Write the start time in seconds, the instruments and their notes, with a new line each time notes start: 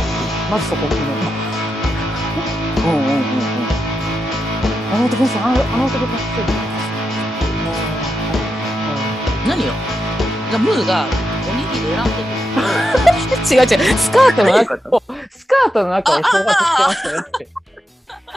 Already playing: overdriven electric guitar E3 A3
0.00 fingered electric bass A1, overdriven electric guitar C#4 E4
0.28 overdriven electric guitar E3 A3 C#4 E4, closed hi-hat
0.59 fingered electric bass A1, overdriven electric guitar E3 A3 C#4 E4, closed hi-hat
0.90 fingered electric bass A2, overdriven electric guitar E3 A3 C#4 E4, kick, snare, closed hi-hat
1.21 overdriven electric guitar E3 A3 C#4 E4, closed hi-hat
1.52 overdriven electric guitar E3 A3 C#4 E4, closed hi-hat
1.83 fingered electric bass A1, overdriven electric guitar E3 A3 C#4 E4, kick, closed hi-hat
2.14 overdriven electric guitar E3 A3 C#4 E4, closed hi-hat
2.45 fingered electric bass A1, overdriven electric guitar E3 A3 C#4 E4, closed hi-hat
2.76 fingered electric bass A2, overdriven electric guitar E3 A3 C#4 E4, kick, snare, closed hi-hat
3.07 overdriven electric guitar E3 A3 C#4 E4, closed hi-hat
3.38 overdriven electric guitar E3 A3 C#4 E4, closed hi-hat
3.69 fingered electric bass A1, overdriven electric guitar E3 A3 C#4 E4, kick, closed hi-hat
4.00 overdriven electric guitar E3 A3 C#4 E4, closed hi-hat
4.31 fingered electric bass A1, overdriven electric guitar E3 A3 C#4 E4, closed hi-hat
4.62 fingered electric bass A2, overdriven electric guitar E3 A3 C#4 E4, kick, snare, closed hi-hat
4.93 overdriven electric guitar E3 A3 C#4 E4, closed hi-hat
5.24 overdriven electric guitar E3 A3 C#4 E4, closed hi-hat
5.55 fingered electric bass A1, overdriven electric guitar E3 A3 C#4 E4, kick, closed hi-hat
5.86 overdriven electric guitar E3 A3 C#4 E4, closed hi-hat
6.16 fingered electric bass A1, overdriven electric guitar E3 A3 C#4 E4, closed hi-hat
6.48 fingered electric bass A2, overdriven electric guitar E3 A3 C#4 E4, kick, snare, closed hi-hat
6.78 overdriven electric guitar E3 A3 C#4 E4, closed hi-hat
7.09 overdriven electric guitar E3 A3 C#4 E4, closed hi-hat
7.41 fingered electric bass A1, overdriven electric guitar E3 A3 C#4 E4, kick, closed hi-hat
7.71 overdriven electric guitar E3 A3 C#4 E4, closed hi-hat
8.02 fingered electric bass A1, overdriven electric guitar E3 A3 C#4 E4, closed hi-hat
8.33 fingered electric bass A2, overdriven electric guitar E3 A3 C#4 E4, kick, snare, closed hi-hat
8.63 overdriven electric guitar E3 A3 C#4 E4, closed hi-hat
8.95 overdriven electric guitar E3 A3 C#4 E4, closed hi-hat
9.26 fingered electric bass A1, overdriven electric guitar E3 A3 C#4 E4, kick, closed hi-hat
9.58 overdriven electric guitar E3 A3 C#4 E4, closed hi-hat
9.87 fingered electric bass A1, overdriven electric guitar E3 A3 C#4 E4, closed hi-hat
10.19 fingered electric bass A2, overdriven electric guitar E3 A3 C#4 E4, kick, snare, closed hi-hat
10.50 overdriven electric guitar E3 A3 C#4 E4, closed hi-hat
10.81 overdriven electric guitar E3 A3 C#4 E4, closed hi-hat
11.11 fingered electric bass A1, overdriven electric guitar E3 A3 C#4 E4, kick, closed hi-hat
11.42 overdriven electric guitar E3 A3 C#4 E4, closed hi-hat
11.72 fingered electric bass A1, overdriven electric guitar E3 A3 C#4 E4, closed hi-hat
12.03 fingered electric bass A2, overdriven electric guitar E3 A3 C#4 E4, kick, snare, closed hi-hat
12.34 overdriven electric guitar E3 A3 C#4 E4, closed hi-hat
12.66 overdriven electric guitar E3 A3 C#4 E4, closed hi-hat
12.96 fingered electric bass A1, overdriven electric guitar E3 A3 C#4 E4, kick, closed hi-hat
13.27 overdriven electric guitar E3 A3 C#4 E4, closed hi-hat
13.58 fingered electric bass A1, overdriven electric guitar E3 A3 C#4 E4, closed hi-hat
13.90 fingered electric bass A2, overdriven electric guitar E3 A3 C#4 E4, kick, snare, closed hi-hat
14.20 overdriven electric guitar E3 A3 C#4 E4, closed hi-hat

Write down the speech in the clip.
ってまずそこ疑問。うんうんうんうん。あの男の人、あのあの男の人ですみたいな。ああ、ああ、あ何よ？じゃあムーがおにぎり選んでるところ違う違う、スカートの中を、スカートの中を盗撮してましたよって。